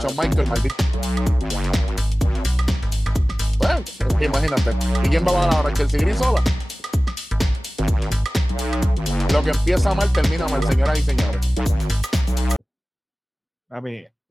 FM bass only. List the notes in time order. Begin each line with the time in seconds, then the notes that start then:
0.56 G#1
1.98 G#1
2.45 B1
2.82 G#1
3.06 G#1
3.39 G#1
4.00 G#1
4.34 G#1
5.75 G#1
6.23 B1
7.31 G#1
8.12 G#1
9.54 G#1
10.01 B1
10.72 B1
10.86 A#1
11.33 B1
11.90 G#1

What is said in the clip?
Shawn Michael, maldito. Bueno, imagínate. ¿Y quién va a bajar ahora? ¿Chelsea Green sola? Lo que empieza mal termina mal, señoras y señores. Papi,